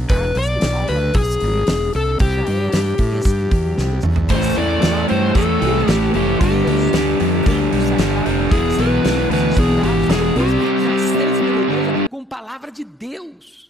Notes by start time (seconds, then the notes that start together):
0.09 E1 B4, kick, open hi-hat
0.35 B1 D5, open hi-hat
0.61 B1, snare, open hi-hat
0.88 D2 B4, open hi-hat
1.14 B1 G#4, kick, open hi-hat
1.40 G#1, open hi-hat
1.67 E1, snare, open hi-hat
1.93 C2 A4, open hi-hat
2.19 C2 G4, kick, open hi-hat
2.47 G2, open hi-hat
2.72 G2, snare, open hi-hat
2.98 A2, kick, open hi-hat
3.25 G2, kick, open hi-hat
3.51 E2, kick, open hi-hat
3.78 C2, snare
4.03 E2, mid tom
4.16 floor tom
4.29 A1 A2 E3 A3 C5, kick, open hi-hat
4.56 E2 A2 E3 A3 D5, open hi-hat
4.82 E2 A2 E3 A3, snare, open hi-hat
5.08 G2 A2 E3 A3 C5, open hi-hat
5.35 E2 A2 E3 A3 A4, kick, open hi-hat
5.61 C2 A2 E3 A3, open hi-hat
5.87 A1 A2 E3 A3 G4, snare, open hi-hat
6.14 F1 A2 E3 A3 G4, open hi-hat
6.41 G1 G2 D3 G3 G4, kick, open hi-hat
6.67 D2 G2 D3 G3, open hi-hat
6.93 D2 G2 D3 G3, snare, open hi-hat
7.20 F2 G2 D3 G3, open hi-hat
7.46 D2 G2 D3 G3, kick, open hi-hat
7.72 B1 G2 D3 G3, open hi-hat
7.98 G1 G2 D3 G3, snare, open hi-hat
8.25 F1 G2 D3 G3, open hi-hat
8.51 E1 E2 B2 E3 G#4, kick, open hi-hat
8.78 B1 E2 B2 E3 B4, open hi-hat
9.05 B1 E2 B2 E3, snare, open hi-hat
9.30 D2 E2 B2 E3 B4, open hi-hat
9.57 B1 E2 B2 E3 G#4, kick, open hi-hat
9.82 G#1 E2 B2 E3 G4, open hi-hat
10.08 E1 E2 B2 E3 G#4, snare, open hi-hat
10.36 C2 C3 G3 C4, open hi-hat
10.40 G4
10.62 C3 G3 C4
10.88 C3 G3 C4
11.15 C3 G3 C4
11.41 C3 G3 C4
11.68 G2 D3 G3
11.94 G2 D3 G3